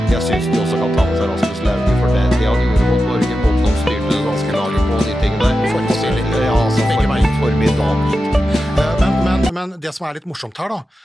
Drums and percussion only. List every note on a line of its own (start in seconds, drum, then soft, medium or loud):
0.07 kick loud
0.07 closed hi-hat medium
0.30 closed hi-hat medium
0.53 snare loud
0.53 closed hi-hat medium
0.76 closed hi-hat medium
0.97 kick loud
0.97 closed hi-hat medium
1.21 closed hi-hat medium
1.42 snare loud
1.42 closed hi-hat medium
1.65 kick medium
1.65 snare soft
1.65 closed hi-hat medium
1.76 snare soft
1.86 kick loud
1.86 closed hi-hat medium
2.08 closed hi-hat medium
2.31 snare loud
2.31 closed hi-hat medium
2.54 closed hi-hat medium
2.76 kick loud
2.76 closed hi-hat loud
2.99 closed hi-hat medium
3.21 snare loud
3.21 closed hi-hat medium
3.44 kick medium
3.44 closed hi-hat medium
3.56 snare soft
3.66 kick loud
3.66 crash loud
3.88 closed hi-hat medium
4.00 snare soft
4.10 snare loud
4.10 closed hi-hat medium
4.10 tambourine medium
4.33 closed hi-hat medium
4.55 closed hi-hat medium
4.77 kick medium
4.77 closed hi-hat medium
4.90 snare soft
4.99 snare loud
4.99 closed hi-hat medium
4.99 tambourine medium
5.22 kick medium
5.22 closed hi-hat medium
5.44 kick loud
5.44 closed hi-hat loud
5.67 closed hi-hat medium
5.79 snare soft
5.88 snare loud
5.88 closed hi-hat loud
5.88 tambourine loud
6.11 closed hi-hat medium
6.33 closed hi-hat loud
6.55 kick medium
6.55 closed hi-hat medium
6.77 snare loud
6.77 closed hi-hat medium
6.77 tambourine loud
6.99 kick medium
6.99 closed hi-hat medium
7.21 kick loud
7.21 closed hi-hat loud
7.44 closed hi-hat medium
7.66 snare loud
7.66 closed hi-hat medium
7.66 tambourine loud
7.88 closed hi-hat medium
8.09 closed hi-hat medium
8.32 kick medium
8.32 closed hi-hat medium
8.54 snare loud
8.54 closed hi-hat medium
8.54 tambourine loud
8.76 kick medium
8.76 closed hi-hat medium
8.98 kick loud
8.98 closed hi-hat medium
9.21 closed hi-hat medium
9.43 snare loud
9.43 closed hi-hat medium
9.43 tambourine loud